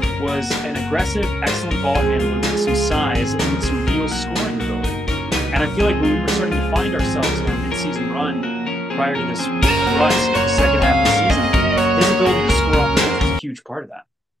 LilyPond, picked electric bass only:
\new Staff \with { instrumentName = "Picked electric bass" } { \clef bass \time 4/4 \key ges \lydian \tempo 4 = 125 ges,,4~ ges,,16 r16 ges,,8 des,8 des,8 aes,8 ges,8 | des,4~ des,16 r16 des,8 aes,,8 aes,,8 ees,8 des,8 | ces,4~ ces,16 r16 ces,8 ges,,8 ges,,8 des,8 ces,8 | des,4~ des,16 r16 des,8 aes,,8 aes,,8 des,8 c,8 |
r1 | ges,,4~ ges,,16 r16 ges,,8 des,8 des,8 aes,8 ges,8 | ges,,4~ ges,,16 r16 ges,,8 des,8 des,8 f,8 ees,8 | }